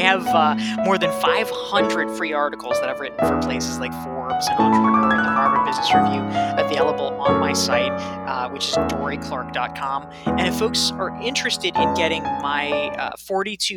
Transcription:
Already playing: E2 A3 B3 E4 G#4
0.03 B3
0.26 A2 F#5
0.78 E5
1.02 C#5
1.27 B4
1.76 A3 E4 A4 C#5
2.71 D5
3.19 E2 B3 D4 E5
3.23 G#4
4.30 F#5
4.47 G#5
4.58 A2 A3 C#4 E4 A5
4.73 B5
4.84 C#6
4.94 D6
5.03 E6
5.11 G#6
5.18 F#6
5.28 E6
5.36 D6
5.46 C#6
5.56 B5
5.67 A5
5.78 G#5
5.90 G#2 F3 C#4 F#5
5.94 G#4
6.35 F5
6.58 C#5
6.79 B4
7.25 F#2 A3 C#4 C#5
7.29 A4
7.72 D5
8.73 E2 A3 C#4 E5
8.78 A4
10.26 E2 G#3 B3 B4
11.75 F2 G#3 C#4 A5
11.80 B4
12.25 G#5
12.72 D5

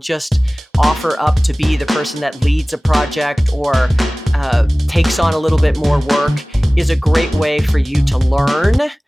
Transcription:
0.32 kick, closed hi-hat
0.48 closed hi-hat
0.58 closed hi-hat
0.75 kick, closed hi-hat
0.84 snare, clap, closed hi-hat
1.01 closed hi-hat
1.10 closed hi-hat
1.27 kick, closed hi-hat
1.37 kick, closed hi-hat
1.54 closed hi-hat
1.63 kick, snare, closed hi-hat
1.80 closed hi-hat
1.89 snare, clap, closed hi-hat
2.07 closed hi-hat
2.16 closed hi-hat
2.33 closed hi-hat
2.42 kick, closed hi-hat
2.59 closed hi-hat
2.69 closed hi-hat
2.85 kick, closed hi-hat
2.94 snare, clap, closed hi-hat
3.11 closed hi-hat
3.21 closed hi-hat
3.38 kick, closed hi-hat
3.48 closed hi-hat
3.64 closed hi-hat
3.73 kick, snare, closed hi-hat
3.90 kick, closed hi-hat
4.00 snare, clap, closed hi-hat
4.17 closed hi-hat
4.26 kick, closed hi-hat
4.43 closed hi-hat
4.53 D2, kick, closed hi-hat
4.69 closed hi-hat
4.79 closed hi-hat
4.96 E2, kick, closed hi-hat
5.05 snare, clap, closed hi-hat
5.22 F#2, closed hi-hat
5.32 closed hi-hat
5.48 D2, kick, closed hi-hat
5.58 D2, kick, closed hi-hat
5.75 closed hi-hat
5.84 D3, kick, snare, closed hi-hat
6.01 closed hi-hat
6.10 snare, clap, closed hi-hat
6.28 D3, closed hi-hat
6.37 closed hi-hat
6.54 G#1, closed hi-hat
6.63 C#2, kick, closed hi-hat
6.80 closed hi-hat
6.90 closed hi-hat
7.06 E2, kick, closed hi-hat
7.16 snare, clap, closed hi-hat
7.32 F#2, closed hi-hat
7.42 closed hi-hat
7.58 C#2, kick, closed hi-hat
7.68 C#2, kick, closed hi-hat
7.85 closed hi-hat
7.95 C#3, kick, closed hi-hat
8.12 kick, closed hi-hat
8.21 kick, closed hi-hat
8.38 C#3, closed hi-hat
8.47 snare, closed hi-hat
8.64 C#2, kick, closed hi-hat
8.74 F#1, kick, closed hi-hat

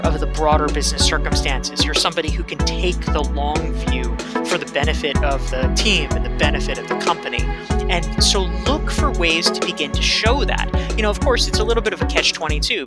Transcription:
Already playing: F#3 C#5
0.04 F#1 D3 C#4 D4 F#4, kick, closed hi-hat
0.37 closed hi-hat
0.52 A1 C#4 D4 F#4, kick
0.68 snare, closed hi-hat
1.00 F#1 C#4 D4 F#4, kick, closed hi-hat
1.32 F#1 C#4 D4 F#4, kick, closed hi-hat
1.48 closed hi-hat
1.64 closed hi-hat
1.79 C#4 D4 F#4, kick, cross-stick
1.96 snare, closed hi-hat
2.12 closed hi-hat
2.28 G#1, closed hi-hat
2.59 A1 E3 A3 B3 E4 A4, kick, closed hi-hat
2.92 closed hi-hat
3.07 B1 B3 E4 A4, kick
3.24 closed hi-hat
3.55 G#1 B3 E4 A4, kick, snare, closed hi-hat
3.87 A1 B3 E4 A4, kick, closed hi-hat
4.04 closed hi-hat
4.19 snare, closed hi-hat
4.35 B3 E4 A4, cross-stick
4.51 snare, closed hi-hat
4.67 closed hi-hat
4.83 B1, closed hi-hat
5.15 E1 G#3 E4 F#4 G#4, kick, closed hi-hat
5.31 closed hi-hat
5.47 closed hi-hat
5.63 G#1 G#3 E4 F#4, kick
5.79 snare, closed hi-hat
5.95 closed hi-hat
6.11 E1 G#3 E4 F#4, kick, closed hi-hat
6.42 E1 G#3 E4 F#4, kick, closed hi-hat
6.75 closed hi-hat
6.90 G#3 E4 F#4, cross-stick
7.07 snare, closed hi-hat
7.39 F#1, closed hi-hat
7.70 F#1 F#3 A3 F#4 G#4 C#5, kick, closed hi-hat
8.03 closed hi-hat
8.18 A1 A3 F#4 G#4, kick
8.34 closed hi-hat
8.66 F#1 A3 F#4 G#4, kick, snare, closed hi-hat
8.98 F#1 A3 F#4 G#4, kick, closed hi-hat
9.14 closed hi-hat
9.30 snare, closed hi-hat
9.46 A3 F#4 G#4, cross-stick
9.62 snare, closed hi-hat
9.78 closed hi-hat
9.94 G#1, closed hi-hat
10.26 F#1 D3 C#4 D4 F#4, kick, closed hi-hat
10.58 closed hi-hat
10.74 A1 C#4 D4 F#4, kick
10.90 snare, closed hi-hat
11.21 F#1 C#4 D4 F#4, kick, closed hi-hat
11.53 F#1 C#4 D4 F#4, kick, closed hi-hat
11.70 closed hi-hat
11.86 closed hi-hat
12.01 C#4 D4 F#4, kick, cross-stick
12.17 snare, closed hi-hat
12.33 closed hi-hat
12.49 G#1, closed hi-hat

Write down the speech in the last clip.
of the broader business circumstances. You're somebody who can take the long view for the benefit of the team and the benefit of the company. And so look for ways to begin to show that. You know, of course, it's a little bit of a catch 22